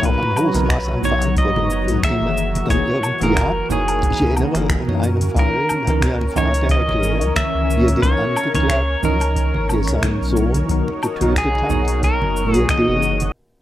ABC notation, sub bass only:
X:1
M:4/4
L:1/16
Q:"Swing 16ths" 1/4=90
K:B
V:1 name="Sub bass" clef=bass
B,,, z2 B,,,3 B,,,3 F,,,2 B,,, z F,,,3 | F,,, z2 F,,,3 F,,,3 C,, z F,,, z F,,3 | C,, z2 C,,3 C,,3 G,,,2 C,, z C,,3 | C,, z2 C,,3 C,,3 G,,,2 C,, z B,,,3 |
B,,, z2 B,,,3 B,,,3 F,,,2 B,,, z F,,,3 |]